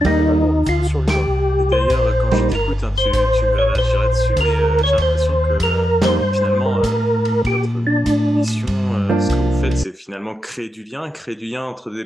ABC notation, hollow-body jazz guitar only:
X:1
M:4/4
L:1/8
Q:"Swing" 1/4=97
K:Cdor
V:1 name="Hollow-body jazz guitar"
[G,B,E] z6 [G,B,E] | z8 | z3 [G,B,E] z4 | z4 z [F,B,D]3 |]